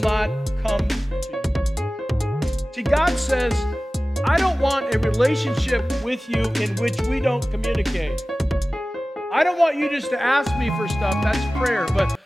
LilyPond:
<<
  \new Staff \with { instrumentName = "Flute" } { \time 4/4 \key cis \minor \tempo 4 = 138 r1 | r1 | r1 | r1 |
r1 | r1 | gis''2~ gis''8 fis''4 gis''8 | }
  \new Staff \with { instrumentName = "Upright piano" } { \time 4/4 \key cis \minor a'8 bis'4 cis''8 r8 bis'8 cis''8 cis''8 | gis'8 bis'8 gis'8 bis'4 cis''8 bis'8 gis'8 | gis'8 bis'4 cis''8 r8 bis'8 cis''8 cis''8 | a'8 cis''8 bis'8 cis''4 cis''4 bis'8 |
a'8 bis'4 cis''8 r8 bis'8 cis''8 cis''8 | gis'8 bis'8 gis'8 bis'4 cis''8 bis'8 gis'8 | gis''8 bis''4 cis'''8 r8 bis''8 cis'''8 cis'''8 | }
  \new Staff \with { instrumentName = "String section" } { \time 4/4 \key cis \minor r1 | r1 | r1 | r1 |
r1 | r1 | <cis cis' gis' e''>1 | }
  \new Staff \with { instrumentName = "Synth pluck" } { \clef bass \time 4/4 \key cis \minor r1 | r1 | r1 | r1 |
r1 | r1 | cis8 e8 cis8 gis8 cis8 cis'4 cis''8 | }
  \new Staff \with { instrumentName = "808-style bass" } { \clef bass \time 4/4 \key cis \minor fis,,8 cis8 fis,,8. fis,,4 r8 fis,,16 gis,,8 | gis,16 r8 gis,8 dis16 fis,,8 r8 gis,,8. bis,,16. gis,,16. | cis,8 r8 cis,8 gis,16 cis,4 r8 gis,16 a,8~ | a,8. a,,8 e,16 a,,16 r8. a,4. |
fis,,8 cis8 fis,,8. fis,,4 r8 fis,,16 fis,,8 | r1 | cis,8 r8 cis,8 gis,16 cis,4 r8 gis,16 a,8 | }
  \new DrumStaff \with { instrumentName = "Drums" } \drummode { \time 4/4 <hh bd>32 hh8. r32 hh8 hh16 bd16 <hc sn>8. hh16 r16 <hh bd>16 bd16 hh16 | hh8. bd16 hh8 <hh bd sn>32 hh32 hh32 hh32 r8 bd16 <hh ss>16 <hc hh sn>16 hh16 hh16 hh16 | <hh bd>4 hh8 hh16 bd16 <hc sn>8. hh16 r16 <hh bd>16 bd16 hh16 | hh8. bd16 hh16 ss16 <hh sn>8 r8 bd16 <hh ss>16 <hc hh sn>16 hh16 hh16 hh32 hh32 |
<hh bd>32 hh8. r32 hh8 hh16 bd16 <hc sn>8. hh16 r16 <hh bd>16 bd16 hh16 | r4 r4 r4 r4 | <hh bd>4 hh8 hh16 bd16 <hc sn>8. hh16 r16 <hh bd>16 bd16 hh16 | }
>>